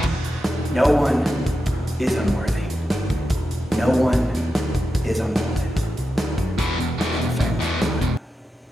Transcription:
<<
  \new Staff \with { instrumentName = "Distorted electric guitar" } { \clef bass \time 4/4 \key g \major \tempo 4 = 147 r1 | r1 | r1 | r1 |
<e, b, e>8 <e, b,>8 <e, b, e>8 <e, b,>8 <e, b,>8 <e, b, e>8 <e, b,>8 <e, b,>8 | }
  \new Staff \with { instrumentName = "Distorted electric guitar" } { \clef bass \time 4/4 \key g \major r1 | r1 | r1 | r1 |
<e, b, e>8 <e, b,>8 <e, b, e>8 <e, b,>8 <e, b,>8 <e, b, e>8 <e, b,>8 <e, b,>8 | }
  \new Staff \with { instrumentName = "Picked electric bass" } { \clef bass \time 4/4 \key g \major e,,4 e,,4 a,,8 e,8 d,8 e,,8 | e,,4 e,,4 a,,8 e,8 g,,8 d,8 | e,,4 e,,4 a,,8 e,8 d,8 e,,8 | e,,4 e,,4 a,,8 c,8 d,8 fis,8 |
e,,4 e,,4 a,,8 e,8 d,8 e,,8 | }
  \new DrumStaff \with { instrumentName = "Drums" } \drummode { \time 4/4 <cymc bd>8 hh8 <hh sn>8 hh8 <hh bd>8 hh8 <hh sn>8 <hh bd>8 | <hh bd>8 hh8 <hh sn>8 <hh bd>8 <hh bd>8 hh8 <hh sn>8 <hh bd>8 | <hh bd>8 hh8 <hh sn>8 hh8 <hh bd>8 <hh sn>8 <hh sn>8 <hh bd>8 | <hh bd>8 hh8 <hh sn>8 <hh bd>8 <hh bd>8 hh8 <hh sn>8 <hh bd>8 |
<hh bd>8 hh8 <hh sn>8 hh8 <hh bd>8 hh8 <hh sn>8 <hh bd>8 | }
>>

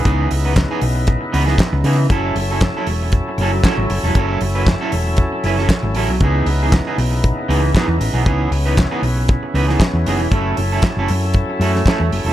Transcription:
<<
  \new Staff \with { instrumentName = "Clean electric guitar" } { \time 4/4 \key cis \minor \tempo 4 = 117 <e b dis' gis'>8 r16 <e b dis' b'>16 r16 <e b dis' gis'>8 r8. <e b dis' b'>16 <e b dis' gis'>16 r8 <e b dis' gis'>8 | <fis cis' e' a'>8 r16 <fis cis' e' a'>16 r16 <fis cis' e' a'>8 r8. <fis cis' e' a'>8 <fis cis' e' a'>8 r16 <fis cis' e' a'>16 | <fis cis' e' a'>8 r16 <fis cis' e' b'>16 r16 <fis cis' e' a'>8 r8. <fis cis' e' b'>16 <fis cis' e' a'>16 r8 <fis cis' e' a'>8 | <e b dis' gis'>8 r16 <e b dis' gis'>16 r16 <e b dis' gis'>8 r8. <e b dis' gis'>8 <e b dis' gis'>8 r16 <e b dis' gis'>16 |
<e b dis' gis'>8 r16 <e b dis' b'>16 r16 <e b dis' gis'>8 r8. <e b dis' b'>16 <e b dis' gis'>16 r8 <e b dis' gis'>8 | <a cis' e' a'>8 r16 <a cis' e' a'>16 r16 <a cis' e' a'>8 r8. <a cis' e' a'>8 <a cis' e' a'>8 r16 <a cis' e' a'>16 | }
  \new Staff \with { instrumentName = "Tonewheel organ" } { \time 4/4 \key cis \minor << { <cis b e'>1 | <fis cis' a'>1~ | <fis cis' a'>1 | <cis b e'>1~ |
<cis b e'>1 | <fis cis' a'>1 | } \\ { dis'1 | e'1~ | e'1 | dis'1 |
cis'1 | r1 | } >> }
  \new Staff \with { instrumentName = "Fingered electric bass" } { \clef bass \time 4/4 \key cis \minor cis,8 cis,8. r16 b,,8. r16 cis,8 r16 cis,16 cis8 | fis,,8 fis,,8. r16 e,,8. r16 fis,,8 r16 gis,,16 fis,,16 e,,16 | fis,,8 fis,,8. r16 e,,8. r16 fis,,8 r16 gis,,16 a,,16 b,,16 | cis,8 cis,8. r16 b,,8. r16 cis,8 r16 e,16 a,,16 b,,16 |
cis,8 cis,8. r16 b,,8. r16 cis,8 r16 e,16 fis,,16 e,,16 | fis,,8 fis,,8 r16 fis,,16 fis,8. r16 fis,8 r16 e,16 fis,,16 e,,16 | }
  \new DrumStaff \with { instrumentName = "Drums" } \drummode { \time 4/4 <hh bd>8 hho8 <hc hh bd sn>8 hho8 <hh bd>8 hho16 sn16 <hc hh bd sn>8 hho8 | <hh bd>8 hho8 <hc hh bd sn>8 hho8 <hh bd>8 hho8 <hc hh bd sn>8 hho8 | <hh bd>8 hho8 <hc hh bd sn>8 hho8 <hh bd>8 hho16 sn16 <hc hh bd sn>8 hho8 | <hh bd>8 hho8 <hc hh bd sn>8 hho8 <hh bd>8 hho8 <hc hh bd sn>8 hho8 |
<hh bd>8 hho8 <hc hh bd sn>8 hho8 <hh bd>8 hho16 sn16 <hc hh bd sn>8 hho8 | <hh bd>8 hho8 <hc hh bd sn>8 hho8 <hh bd>8 hho16 sn16 <hc hh bd sn>8 hho8 | }
>>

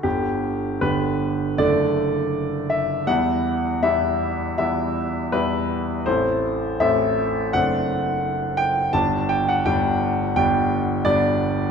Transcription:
<<
  \new Staff \with { instrumentName = "Grand piano" } { \time 4/4 \key g \major \tempo 4 = 82 g'4 b'4 d''4. e''8 | fis''4 e''4 e''4 b'4 | c''4 e''4 fis''4. g''8 | a''8 g''16 fis''16 g''4 g''4 d''4 | }
  \new Staff \with { instrumentName = "Grand piano" } { \time 4/4 \key g \major <g,, d b>4 <g,, d b g'>4 <fis,, d a a'>2 | <e, g b e'>4 <e, g b e'>4 <e, g b e'>4 <e, g b e'>4 | <a,, a c' e'>4 <a,, a c' e'>4 <fis,, a c' d'>2 | <g,, g b d'>4 <g,, g b d'>4 <g,, g b d'>4 <g,, g b d'>4 | }
>>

